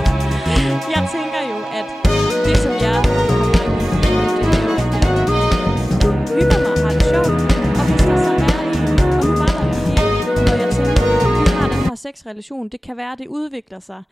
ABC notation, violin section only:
X:1
M:4/4
L:1/16
Q:"Swing 16ths" 1/4=121
K:G#m
V:1 name="Violin section"
[Ecg]16 | [Dd]2 z [Ee] z [Ff] z [Gg] [Aa]4 z4 | [Dd]2 z [Ee] z [Ff] z [Gg] [Ff] [Ee] [Dd]4 z2 | z16 |
z16 | [Dd]2 z [Ee] z [Ff] z [Gg] [Aa]4 z4 |]